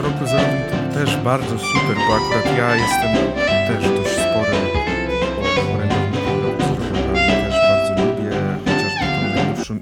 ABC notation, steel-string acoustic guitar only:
X:1
M:4/4
L:1/16
Q:"Swing" 1/4=174
K:Gmix
V:1 name="Steel-string acoustic guitar"
[D,F,CDA]2 z2 [D,F,CDA] z3 [D,F,CDA]2 z2 [D,F,CDA] z3 | [D,F,B,DG]2 z2 [D,F,B,DG] z3 [D,F,B,DG]2 z2 [D,F,B,DG] z3 | [C,G,B,EG]2 z2 [C,G,B,EG] z3 [C,G,B,EG]2 z2 [C,G,B,EG] z3 | [F,CEA]2 z2 [F,CEA] z3 [F,CEA]2 z2 [F,CEA] z3 |
[D,F,B,DG]2 z2 [D,F,B,DG] z3 [D,F,B,DG]2 z2 [D,F,B,DG] z3 | [C,G,B,EG]2 z2 [C,G,B,EG] z3 [C,G,B,EG]2 z2 [C,G,B,EG] z3 | [D,F,B,DG]2 z2 [D,F,B,DG] z3 [D,F,B,DG]2 z2 [D,F,B,DG] z3 |]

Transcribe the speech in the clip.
roku zerowym, to też bardzo super, bo akurat ja jestem też dość sporym orędownikiem roku zerowego, ale też bardzo lubię chociażby tą najnowszą